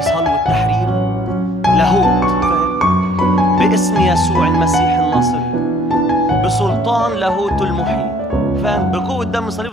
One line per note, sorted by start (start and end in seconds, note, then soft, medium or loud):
0.00 0.43 C#4 medium
0.06 0.27 E5 loud
0.26 0.46 G#5 loud
0.46 0.85 A1 medium
0.46 1.26 F#5 medium
0.86 1.22 F#3 medium
0.86 1.23 C#4 medium
1.27 1.62 F#3 soft
1.27 1.62 C#4 medium
1.64 2.04 B1 medium
1.64 1.84 G#5 loud
1.84 2.04 F#5 medium
2.03 2.78 B3 soft
2.03 2.78 D4 medium
2.03 2.23 A5 loud
2.22 2.43 C#6 medium
2.42 2.81 D6 loud
2.81 3.19 F#2 medium
2.81 3.19 C#6 loud
3.19 3.56 F#3 medium
3.19 3.56 B3 medium
3.19 3.56 D4 medium
3.19 3.38 B5 loud
3.38 3.58 G#5 medium
3.58 3.94 F#3 soft
3.58 3.94 B3 medium
3.58 3.94 D4 medium
3.58 3.97 A5 medium
3.96 4.35 E2 medium
3.96 4.16 G#5 loud
4.15 4.35 A5 medium
4.35 5.10 B3 medium
4.35 5.11 D4 medium
4.35 4.55 B5 loud
4.54 4.75 G#5 medium
4.74 5.13 F#5 loud
5.12 5.52 B2 medium
5.12 5.92 G#5 medium
5.53 5.89 E3 soft
5.53 5.89 B3 soft
5.53 5.89 D4 soft
5.91 6.28 E3 soft
5.91 6.28 B3 soft
5.91 6.28 D4 soft
5.91 6.11 A5 medium
6.09 6.30 G#5 medium
6.29 6.69 A1 medium
6.29 6.69 F#5 medium
6.69 7.46 A3 soft
6.69 7.46 C#4 soft
6.69 7.00 E5 medium
7.00 7.10 D5 medium
7.09 7.30 C#5 medium
7.28 7.49 A5 medium
7.48 7.89 C#2 soft
7.48 7.79 G#5 medium
7.78 7.89 F#5 medium
7.87 8.28 A3 soft
7.87 8.28 C#4 soft
7.87 8.20 E5 medium
8.19 8.31 D5 medium
8.30 8.74 C#2 soft
8.30 8.72 F3 soft
8.30 8.72 B3 soft
8.30 8.72 C#4 soft
8.30 8.64 C#5 medium
8.64 8.75 F5 medium
8.74 9.19 F#2 soft
8.74 9.69 F#5 medium
9.21 9.69 A3 soft
9.21 9.69 C#4 soft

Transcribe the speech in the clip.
صلوة تحرير. لاهوت فاهم؟ باسم يسوع المسيح الناصري. بسلطان لاهوت المحيي فاهم؟ بقوة دم صليب